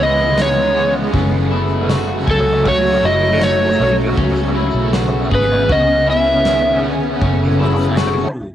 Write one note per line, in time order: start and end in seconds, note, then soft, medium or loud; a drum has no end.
0.00 1.10 C#2 loud
0.00 4.14 C#3 medium
0.00 1.10 E3 medium
0.00 1.11 G#3 medium
0.00 1.10 B3 medium
0.00 0.37 B3 soft
0.00 0.38 C#4 soft
0.00 0.38 E4 medium
0.00 0.37 G#4 medium
0.00 0.40 D#5 loud
0.36 0.75 E3 medium
0.36 0.76 B3 medium
0.36 0.76 C#4 medium
0.36 0.75 D#4 medium
0.36 snare loud
0.36 ride medium
0.36 tambourine medium
0.41 0.73 G#4 medium
0.41 0.93 C#5 loud
0.75 1.12 C#4 medium
0.75 1.14 C#4 medium
0.75 1.13 G#4 medium
0.80 1.15 B3 soft
1.12 2.24 F#1 loud
1.12 1.51 F#2 loud
1.12 1.52 C#3 loud
1.12 4.15 F#3 medium
1.12 1.52 F#3 loud
1.12 4.15 A3 medium
1.12 1.52 A3 loud
1.12 1.51 C#4 medium
1.12 1.51 C#4 loud
1.12 4.14 F#4 medium
1.12 1.49 A4 loud
1.12 kick loud
1.12 ride medium
1.50 1.89 A3 medium
1.50 1.90 C#4 medium
1.50 1.89 E4 medium
1.50 1.89 A4 medium
1.55 1.87 F#3 soft
1.88 2.27 F#3 medium
1.88 2.28 A3 medium
1.88 2.27 C#4 medium
1.88 2.26 F#4 medium
1.88 snare loud
1.88 ride medium
1.88 tambourine medium
1.94 2.25 A4 medium
2.26 3.00 C#2 medium
2.26 2.66 A3 soft
2.26 2.66 C#4 medium
2.26 2.65 A4 medium
2.26 2.65 G#5 medium
2.26 kick loud
2.31 2.65 F#3 soft
2.31 2.68 A4 medium
2.65 3.03 F#2 medium
2.65 3.04 C#3 medium
2.65 3.04 F#3 medium
2.65 3.04 A3 medium
2.65 3.04 C#4 medium
2.65 3.03 F#4 medium
2.65 3.02 A4 loud
2.65 3.06 C#5 loud
2.65 kick medium
2.65 ride medium
3.03 3.75 F#1 medium
3.03 3.41 A3 soft
3.03 3.42 C#4 soft
3.03 3.41 E4 medium
3.03 3.41 A4 soft
3.03 3.44 D#5 loud
3.08 3.39 F#3 soft
3.40 3.79 F#3 medium
3.40 3.80 A3 medium
3.40 3.79 C#4 medium
3.40 3.79 D#4 medium
3.40 3.96 C#5 medium
3.40 snare loud
3.40 ride medium
3.40 tambourine medium
3.45 3.77 A4 medium
3.78 4.16 B1 medium
3.78 4.17 A3 soft
3.78 4.16 C#4 medium
3.78 4.17 C#4 medium
3.78 4.17 A4 medium
3.83 4.17 F#3 soft
4.16 4.72 C#2 loud
4.16 4.55 C#3 loud
4.16 8.29 C#3 medium
4.16 4.55 E3 medium
4.16 7.18 B3 medium
4.16 4.56 B3 medium
4.16 4.55 C#4 medium
4.16 7.18 C#4 medium
4.16 4.56 C#4 medium
4.16 4.53 G#4 loud
4.16 kick loud
4.16 ride medium
4.54 4.94 C#4 soft
4.54 4.93 E4 medium
4.54 4.93 G#4 medium
4.59 4.93 B3 soft
4.74 5.29 B1 medium
4.92 5.31 E3 medium
4.92 5.32 B3 medium
4.92 5.32 C#4 medium
4.92 5.31 F#4 medium
4.92 snare loud
4.92 ride medium
4.92 tambourine medium
4.97 5.29 G#4 medium
5.30 5.68 G#1 medium
5.30 5.70 C#4 medium
5.30 5.69 G#4 medium
5.30 kick loud
5.35 5.69 B3 soft
5.35 5.72 B4 medium
5.68 7.17 C#2 loud
5.68 6.07 C#3 medium
5.68 6.07 E3 medium
5.68 6.08 B3 medium
5.68 6.08 C#4 medium
5.68 6.07 F#4 medium
5.68 6.05 G#4 medium
5.68 6.10 D#5 loud
5.68 kick loud
5.68 ride medium
5.89 7.29 G#4 medium
6.06 6.46 C#4 medium
6.06 6.45 E4 medium
6.06 6.45 G#4 medium
6.06 6.81 E5 loud
6.12 6.45 B3 soft
6.44 6.83 D#3 medium
6.44 6.83 E3 medium
6.44 6.84 B3 medium
6.44 6.84 C#4 medium
6.44 snare loud
6.44 ride medium
6.44 tambourine medium
6.49 6.81 G#4 medium
6.83 7.21 C#4 medium
6.83 7.22 C#4 soft
6.83 7.21 G#4 medium
6.88 7.22 B3 soft
7.21 8.29 F#1 loud
7.21 7.59 F#2 medium
7.21 7.59 C#3 loud
7.21 8.29 F#3 medium
7.21 7.60 F#3 loud
7.21 8.29 A3 medium
7.21 7.60 A3 loud
7.21 7.60 C#4 medium
7.21 7.59 C#4 loud
7.21 8.29 F#4 medium
7.21 7.57 A4 loud
7.21 kick medium
7.21 ride soft
7.32 8.29 A4 medium
7.37 8.29 C#5 medium
7.58 7.96 A3 medium
7.58 7.98 C#4 medium
7.58 7.97 E4 medium
7.58 7.97 A4 medium
7.63 7.94 F#3 soft
7.95 8.29 F#3 medium
7.95 8.29 A3 medium
7.95 8.29 C#4 medium
7.95 8.29 F#4 medium
7.95 snare loud
7.95 ride medium
7.95 tambourine medium
8.00 8.29 A4 medium